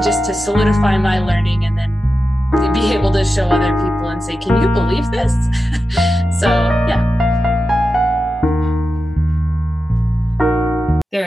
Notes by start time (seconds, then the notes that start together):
Already playing: A#1 A#3 D#4 F4 A#4 F#5 A#5
0.06 F5
0.55 G#1 G#3
1.29 G#1
2.03 C2
2.52 D#4 F4 G#4
3.01 G#1
3.51 D#4 F4 G#4
4.49 A#1 A#3
5.23 A#1
5.97 F2 F5
6.46 A#1 A#3 D5
6.70 D#5
6.95 A#1
7.20 F5
7.44 F5
7.69 G#5
7.94 F#5
8.43 D#2 D#3
9.16 D#2
9.90 A#1
10.40 D#4 F#4 A#4
10.88 D#2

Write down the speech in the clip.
just to solidify my learning and then be able to show other people and say can you believe this? So yeah. There